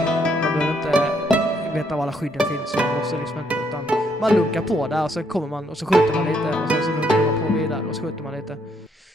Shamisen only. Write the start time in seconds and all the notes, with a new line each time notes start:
Already playing: E5
0.93 D5
1.31 E5
2.40 D5
2.78 B4
3.92 A4
4.31 A4
5.95 A4
7.10 A4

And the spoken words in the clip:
man behöver inte veta var alla skydden finns så man måste liksom inte, utan man lunkar på där och sen kommer man och så skjuter man lite och sen så lunkar man på vidare och så skjuter man lite.